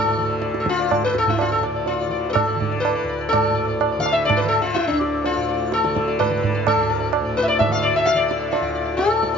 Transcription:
0.00 1.12 D2 medium
0.00 1.60 A2 medium
0.00 0.17 D3 medium
0.00 0.59 A4 loud
0.07 0.17 D5 soft
0.17 0.64 D3 medium
0.17 0.28 D5 soft
0.29 0.40 D5 soft
0.42 0.64 D5 soft
0.42 tabla te medium
0.54 tabla te medium
0.60 2.08 D3 medium
0.60 0.66 A4 medium
0.66 1.04 F4 loud
0.66 tabla ke medium
0.79 0.89 D5 soft
0.79 tabla te medium
0.90 1.13 D5 soft
0.90 tabla na medium
0.90 tabla ge medium
1.04 1.16 B4 medium
1.12 3.02 D2 medium
1.12 tabla te medium
1.18 1.29 A4 medium
1.27 1.41 E4 medium
1.27 tabla ge medium
1.39 1.51 F4 medium
1.39 tabla na medium
1.52 1.63 A4 medium
1.60 3.49 A2 medium
1.60 tabla na medium
1.64 1.75 D5 soft
1.76 1.98 D5 soft
1.86 2.27 F4 medium
1.86 tabla tin medium
2.01 2.09 D5 soft
2.08 2.55 D3 medium
2.08 2.34 D5 soft
2.30 2.79 A4 medium
2.30 2.33 B4 medium
2.35 tabla na medium
2.35 tabla ge medium
2.47 2.59 D5 soft
2.55 3.97 D3 medium
2.60 2.70 D5 soft
2.60 tabla ge medium
2.71 2.94 D5 soft
2.80 3.28 B4 medium
2.85 tabla na medium
2.95 3.08 D5 soft
3.02 4.89 D2 medium
3.09 3.19 D5 soft
3.21 3.43 D5 soft
3.29 4.05 A4 loud
3.33 tabla na loud
3.33 tabla ge medium
3.44 3.53 D5 soft
3.49 5.36 A2 medium
3.54 3.67 D5 soft
3.68 3.79 D5 soft
3.80 3.91 D5 soft
3.80 tabla na medium
3.92 4.12 D5 soft
3.97 4.43 D3 medium
3.97 4.13 F5 loud
4.06 tabla na medium
4.12 4.25 E5 loud
4.25 4.39 D5 loud
4.30 tabla na medium
4.30 tabla ge medium
4.37 4.48 B4 medium
4.43 5.84 D3 medium
4.48 4.61 A4 medium
4.62 4.75 F4 medium
4.74 4.87 E4 loud
4.74 tabla te medium
4.87 6.74 D2 medium
4.87 4.98 D4 medium
5.01 5.22 D5 soft
5.01 tabla te medium
5.24 5.73 F4 medium
5.24 tabla tin medium
5.36 7.20 A2 medium
5.36 5.47 D5 soft
5.49 5.70 D5 soft
5.72 6.19 A4 loud
5.72 tabla te medium
5.84 6.29 D3 medium
5.84 5.94 D5 soft
5.84 tabla te medium
5.95 6.07 D5 soft
5.95 tabla ke medium
6.08 6.29 D5 soft
6.08 tabla te medium
6.19 6.67 B4 medium
6.19 tabla na medium
6.19 tabla ge medium
6.29 7.67 D3 medium
6.29 6.42 D5 soft
6.43 6.53 D5 soft
6.43 tabla ge medium
6.55 6.76 D5 soft
6.67 7.37 A4 loud
6.67 tabla na loud
6.67 tabla ge loud
6.74 8.60 D2 medium
6.79 6.88 D5 soft
6.89 6.99 D5 soft
7.00 7.11 D5 soft
7.12 7.24 D5 soft
7.12 tabla na medium
7.21 9.05 A2 medium
7.25 7.42 D5 soft
7.37 7.45 B4 loud
7.43 7.47 E5 medium
7.48 7.58 D5 loud
7.59 7.70 E5 loud
7.59 tabla na medium
7.59 tabla ge medium
7.67 8.14 D3 medium
7.72 7.84 F5 loud
7.83 7.95 D5 loud
7.96 8.07 E5 loud
8.05 8.18 F5 loud
8.05 tabla te medium
8.14 9.37 D3 medium
8.14 8.27 D5 medium
8.28 8.39 D5 soft
8.28 tabla te medium
8.40 8.61 D5 soft
8.52 8.97 F4 medium
8.52 tabla tin medium
8.61 9.37 D2 medium
8.61 8.74 D5 soft
8.75 8.84 D5 soft
8.85 9.08 D5 soft
8.97 9.37 A4 loud
8.97 tabla te medium
9.05 9.37 A2 medium
9.09 9.21 D5 soft
9.09 tabla te medium
9.22 9.33 D5 soft
9.22 tabla ke medium

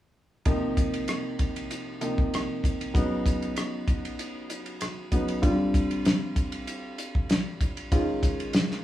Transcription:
0.45 1.98 C3 medium
0.45 1.98 F3 soft
0.45 1.98 A#3 soft
0.45 1.98 D#4 medium
0.45 kick medium
0.45 hi-hat pedal medium
0.45 ride medium
0.77 kick medium
0.77 hi-hat pedal medium
0.77 ride medium
0.94 ride soft
1.08 cross-stick medium
1.08 hi-hat pedal medium
1.08 ride medium
1.39 kick medium
1.39 hi-hat pedal medium
1.39 ride soft
1.56 ride soft
1.71 hi-hat pedal medium
1.71 ride medium
2.01 2.94 C3 soft
2.01 2.94 F3 soft
2.01 2.94 A#3 soft
2.01 2.93 D#4 soft
2.01 hi-hat pedal medium
2.01 ride soft
2.18 kick medium
2.34 cross-stick medium
2.34 hi-hat pedal medium
2.34 ride medium
2.64 kick medium
2.64 hi-hat pedal medium
2.64 ride soft
2.81 ride soft
2.94 5.07 C#3 medium
2.94 5.07 F#3 soft
2.94 5.08 B3 medium
2.94 5.08 D#4 medium
2.94 kick medium
2.94 hi-hat pedal medium
2.94 ride medium
3.26 kick medium
3.26 hi-hat pedal medium
3.26 ride medium
3.42 ride soft
3.56 cross-stick medium
3.56 hi-hat pedal medium
3.56 ride medium
3.88 kick medium
3.88 hi-hat pedal medium
3.88 ride soft
4.05 ride soft
4.19 hi-hat pedal medium
4.19 ride medium
4.50 hi-hat pedal medium
4.50 ride soft
4.66 ride soft
4.81 cross-stick medium
4.81 hi-hat pedal medium
4.81 ride medium
5.11 5.43 C#3 soft
5.11 5.43 F#3 soft
5.11 5.43 B3 soft
5.11 5.43 D#4 soft
5.11 kick medium
5.11 hi-hat pedal medium
5.11 ride soft
5.28 ride soft
5.42 7.88 D3 medium
5.42 7.87 G3 medium
5.42 7.87 C4 medium
5.42 7.87 F4 medium
5.42 kick medium
5.42 hi-hat pedal medium
5.42 ride medium
5.74 kick medium
5.74 hi-hat pedal medium
5.74 ride medium
5.91 ride soft
6.05 snare medium
6.05 hi-hat pedal medium
6.05 ride medium
6.36 kick medium
6.36 hi-hat pedal medium
6.36 ride soft
6.52 ride medium
6.67 hi-hat pedal medium
6.67 ride medium
6.98 hi-hat pedal medium
6.98 ride soft
7.15 kick medium
7.30 snare medium
7.30 hi-hat pedal medium
7.30 ride medium
7.61 kick medium
7.61 hi-hat pedal medium
7.61 ride soft
7.77 ride soft
7.92 8.83 D#3 medium
7.92 8.83 G#3 medium
7.92 8.83 C#4 medium
7.92 8.83 F4 medium
7.92 kick medium
7.92 hi-hat pedal medium
7.92 ride medium
8.23 kick medium
8.23 hi-hat pedal medium
8.23 ride medium
8.40 ride soft
8.53 snare medium
8.53 hi-hat pedal medium
8.53 ride medium
8.71 snare soft

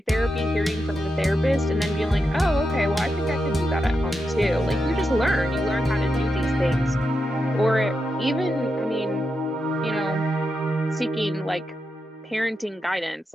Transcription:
0.09 1.20 D#2 medium
0.09 2.40 D#3 medium
0.09 4.67 D#3 medium
0.09 9.28 D#4 medium
0.09 4.67 G4 medium
0.09 0.67 G4 medium
0.09 9.28 A#4 medium
0.09 kick medium
0.09 closed hi-hat medium
0.38 0.95 D#4 soft
0.66 1.24 G4 medium
0.66 snare medium
0.66 closed hi-hat medium
0.96 1.82 D#4 medium
1.24 2.07 D#2 medium
1.24 2.41 G4 medium
1.24 closed hi-hat medium
1.53 2.11 A#3 soft
1.82 2.69 D#4 medium
1.82 snare loud
1.82 closed hi-hat medium
2.11 2.38 D2 medium
2.11 3.83 A#3 medium
2.11 kick medium
2.40 3.51 D#2 medium
2.40 4.70 D#3 medium
2.40 2.98 G4 medium
2.40 kick loud
2.40 closed hi-hat medium
2.70 3.27 D#4 soft
2.97 3.54 G4 soft
2.97 snare medium
2.97 closed hi-hat medium
3.27 4.12 D#4 medium
3.54 4.37 D#2 loud
3.54 4.71 G4 medium
3.54 closed hi-hat medium
3.84 4.42 A#3 medium
3.84 kick medium
4.12 4.99 D#4 medium
4.12 snare loud
4.12 closed hi-hat medium
4.41 4.68 A#1 medium
4.41 6.14 A#3 medium
4.69 5.81 C2 medium
4.69 9.27 C3 medium
4.69 7.01 C3 medium
4.69 9.27 C4 medium
4.69 5.27 G4 medium
4.99 5.57 D#4 soft
5.27 5.85 G4 medium
5.57 6.42 D#4 medium
5.85 6.68 C2 medium
5.85 7.57 G4 medium
6.14 6.72 A#3 soft
6.43 7.57 D#4 medium
6.71 6.99 A#1 medium
6.71 7.57 A#3 medium
9.31 12.39 D#3 medium
9.31 12.38 D#4 medium
9.31 12.38 G4 medium
9.31 12.39 A#4 medium

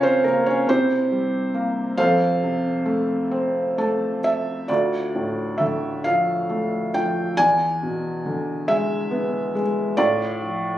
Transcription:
0.00 0.24 C#3 medium
0.00 0.48 C#4 medium
0.00 0.70 F4 medium
0.00 0.24 A#4 medium
0.00 0.25 C5 medium
0.00 0.46 C#5 loud
0.00 0.70 F5 medium
0.05 0.24 C4 medium
0.24 0.67 C#3 medium
0.24 0.45 A#3 medium
0.24 0.47 A#4 medium
0.46 0.67 C#4 medium
0.46 0.69 C#5 medium
0.67 1.93 C3 medium
0.67 1.95 C4 medium
0.67 1.95 E4 medium
0.67 1.95 G4 medium
0.67 1.97 C5 loud
1.12 1.95 G3 soft
1.54 1.96 A#3 medium
1.98 4.65 F2 medium
1.98 4.19 F4 medium
1.98 4.20 A4 medium
1.98 4.20 C5 medium
1.98 4.19 F5 medium
2.43 4.20 C3 medium
2.85 3.77 A3 medium
3.31 4.65 C4 medium
3.78 4.67 A3 medium
3.78 4.21 A5 medium
4.24 4.66 E5 medium
4.68 7.34 D2 medium
4.68 6.01 F4 soft
4.68 5.62 D5 medium
5.15 6.90 A2 soft
5.58 7.34 D3 soft
5.58 6.05 E5 medium
6.04 6.93 F3 medium
6.04 6.89 F5 medium
6.50 7.35 A3 soft
6.94 7.37 F3 soft
6.94 7.35 G5 medium
7.37 9.94 E2 medium
7.37 8.65 D5 medium
7.37 8.72 G#5 medium
7.83 9.51 B2 soft
8.25 9.94 D3 soft
8.68 9.54 G#3 medium
8.68 9.61 E5 medium
9.11 9.95 B3 soft
9.55 9.97 G#3 medium
9.97 10.78 A2 medium
9.97 10.78 F4 medium
9.97 10.78 D5 medium
10.42 10.78 F3 soft

